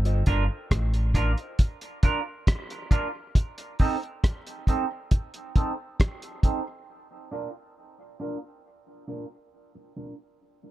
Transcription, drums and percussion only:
0.05 closed hi-hat soft
0.26 kick medium
0.26 closed hi-hat medium
0.71 kick loud
0.71 cross-stick medium
0.71 closed hi-hat medium
0.94 closed hi-hat medium
1.14 kick medium
1.14 closed hi-hat medium
1.37 closed hi-hat soft
1.59 kick medium
1.59 closed hi-hat medium
1.81 closed hi-hat soft
2.03 kick medium
2.03 closed hi-hat medium
2.47 kick loud
2.47 cross-stick loud
2.47 closed hi-hat medium
2.70 closed hi-hat soft
2.91 kick medium
2.91 closed hi-hat medium
3.35 kick medium
3.35 closed hi-hat medium
3.58 closed hi-hat medium
3.79 kick medium
3.79 open hi-hat soft
4.03 closed hi-hat soft
4.24 kick loud
4.24 cross-stick loud
4.24 closed hi-hat medium
4.47 closed hi-hat soft
4.67 kick medium
4.67 closed hi-hat medium
5.11 kick loud
5.11 closed hi-hat medium
5.34 closed hi-hat soft
5.56 kick loud
5.56 closed hi-hat medium
6.00 kick loud
6.00 cross-stick loud
6.00 closed hi-hat medium
6.22 closed hi-hat soft
6.43 kick medium
6.43 closed hi-hat medium

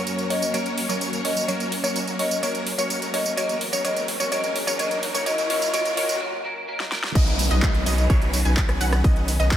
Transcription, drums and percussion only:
0.07 closed hi-hat medium
0.07 tambourine medium
0.19 closed hi-hat soft
0.19 tambourine soft
0.30 open hi-hat loud
0.42 closed hi-hat soft
0.42 tambourine medium
0.54 closed hi-hat medium
0.54 tambourine medium
0.66 closed hi-hat soft
0.66 tambourine soft
0.78 open hi-hat loud
0.89 closed hi-hat soft
0.89 tambourine medium
1.01 closed hi-hat medium
1.01 tambourine medium
1.13 closed hi-hat soft
1.13 tambourine soft
1.25 open hi-hat loud
1.37 closed hi-hat soft
1.37 tambourine medium
1.48 closed hi-hat medium
1.48 tambourine medium
1.60 closed hi-hat soft
1.60 tambourine soft
1.72 open hi-hat loud
1.84 closed hi-hat soft
1.84 tambourine medium
1.96 closed hi-hat medium
1.96 tambourine medium
2.08 closed hi-hat soft
2.08 tambourine soft
2.19 open hi-hat loud
2.31 closed hi-hat soft
2.31 tambourine medium
2.43 closed hi-hat medium
2.43 tambourine medium
2.55 closed hi-hat soft
2.55 tambourine soft
2.67 open hi-hat loud
2.78 closed hi-hat soft
2.78 tambourine medium
2.90 closed hi-hat medium
2.90 tambourine medium
3.02 closed hi-hat soft
3.02 tambourine soft
3.14 open hi-hat loud
3.26 closed hi-hat soft
3.26 tambourine medium
3.37 closed hi-hat medium
3.37 tambourine medium
3.49 closed hi-hat soft
3.49 tambourine soft
3.61 open hi-hat loud
3.73 closed hi-hat soft
3.73 tambourine medium
3.85 closed hi-hat medium
3.85 tambourine medium
3.97 closed hi-hat soft
3.97 tambourine soft
4.08 open hi-hat loud
4.20 closed hi-hat soft
4.20 tambourine medium
4.32 closed hi-hat medium
4.32 tambourine medium
4.44 closed hi-hat soft
4.44 tambourine soft
4.56 open hi-hat loud
4.67 closed hi-hat soft
4.67 tambourine medium
4.79 closed hi-hat medium
4.79 tambourine medium
4.91 closed hi-hat soft
4.91 tambourine soft
5.03 open hi-hat loud
5.15 closed hi-hat soft
5.15 tambourine medium
5.26 closed hi-hat medium
5.26 tambourine medium
5.38 closed hi-hat soft
5.38 tambourine soft
5.50 open hi-hat loud
5.62 closed hi-hat soft
5.62 tambourine medium
5.74 closed hi-hat medium
5.74 tambourine medium
5.85 closed hi-hat soft
5.85 tambourine soft
5.97 open hi-hat loud
6.09 closed hi-hat soft
6.09 tambourine medium
6.80 snare medium
6.92 snare medium
7.04 snare medium
7.15 kick loud
7.15 closed hi-hat medium
7.15 tambourine soft
7.15 crash loud
7.27 closed hi-hat soft
7.27 tambourine soft
7.39 open hi-hat loud
7.39 tambourine medium
7.51 closed hi-hat soft
7.51 tambourine soft
7.62 kick loud
7.62 clap loud
7.62 closed hi-hat medium
7.62 tambourine soft
7.75 closed hi-hat soft
7.75 tambourine soft
7.86 open hi-hat loud
7.86 tambourine medium
7.98 closed hi-hat soft
7.98 tambourine soft
8.10 kick loud
8.10 closed hi-hat medium
8.10 tambourine soft
8.22 closed hi-hat soft
8.22 tambourine soft
8.33 open hi-hat loud
8.33 tambourine medium
8.45 closed hi-hat soft
8.45 tambourine soft
8.57 kick loud
8.57 clap loud
8.57 closed hi-hat medium
8.57 tambourine soft
8.69 cross-stick medium
8.69 closed hi-hat soft
8.69 tambourine soft
8.81 open hi-hat loud
8.81 tambourine medium
8.93 cross-stick medium
8.93 closed hi-hat soft
8.93 tambourine soft
9.04 kick loud
9.04 closed hi-hat medium
9.04 tambourine soft
9.16 closed hi-hat soft
9.16 tambourine soft
9.28 open hi-hat loud
9.28 tambourine medium
9.40 closed hi-hat soft
9.40 tambourine soft
9.51 kick loud
9.51 clap loud
9.51 closed hi-hat medium
9.51 tambourine soft

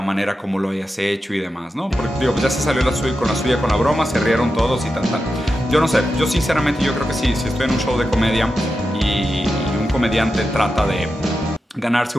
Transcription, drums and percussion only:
1.93 kick loud
1.93 open hi-hat medium
2.15 open hi-hat soft
2.37 snare loud
2.37 open hi-hat medium
2.59 open hi-hat medium
2.81 kick loud
2.81 open hi-hat medium
3.03 open hi-hat soft
3.25 snare loud
3.25 open hi-hat medium
3.47 open hi-hat soft
3.69 kick loud
3.69 open hi-hat medium
3.92 open hi-hat soft
4.14 snare loud
4.14 open hi-hat medium
4.37 open hi-hat soft
4.59 kick loud
4.59 open hi-hat medium
4.82 open hi-hat soft
5.03 snare loud
5.03 open hi-hat medium
5.26 open hi-hat soft
5.47 kick loud
5.47 open hi-hat medium
5.70 open hi-hat soft
5.92 snare medium
5.92 open hi-hat medium
6.14 open hi-hat medium
6.36 kick loud
6.36 open hi-hat medium
6.58 open hi-hat soft
6.80 snare loud
6.80 open hi-hat medium
7.02 open hi-hat soft
7.15 snare soft
7.25 kick loud
7.25 open hi-hat medium
7.47 open hi-hat soft
7.69 snare loud
7.69 open hi-hat medium
7.90 open hi-hat soft
8.13 kick medium
8.13 open hi-hat medium
8.35 open hi-hat soft
8.56 snare loud
8.56 open hi-hat medium
8.79 open hi-hat soft
9.01 kick loud
9.01 open hi-hat medium
9.23 open hi-hat soft
9.45 snare loud
9.45 open hi-hat medium
9.68 open hi-hat soft
9.90 kick medium
9.90 open hi-hat medium
10.12 open hi-hat soft
10.34 snare loud
10.34 open hi-hat medium
10.56 open hi-hat soft
10.78 kick loud
10.78 open hi-hat medium
11.01 open hi-hat soft
11.23 snare medium
11.23 open hi-hat medium
11.46 open hi-hat medium

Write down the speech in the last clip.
manera como lo hayas hecho y demás, ¿no? Porque digo, pues ya se salió la suya, con la suya con la broma, se rieron todos y tan tan. Yo no sé, yo sinceramente yo creo que sí, si estoy en un show de comedia y, y un comediante trata de ganarse